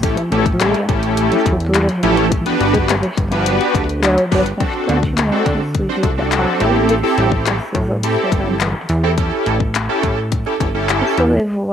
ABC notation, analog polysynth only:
X:1
M:4/4
L:1/16
Q:1/4=105
K:Ador
V:1 name="Analog polysynth"
[A,^CEGA] z [A,CEGA] z [A,CEGA] z [A,CEGA]4 z4 [A,CEGA]2 | z [B,DFGB]3 z3 [B,DFGB]4 z3 [B,DFGB] z | [CDFA]3 z2 [CDFA]2 z2 [CDFc] [CDFA] [CDFA]3 [CEGA]2 | z [CEGA]4 z3 [CEGA]4 z3 [CEGA] |
[^CEGA]3 z2 [CEGA]2 z2 [CEGA] [CEGA] [CEGA]3 z2 |]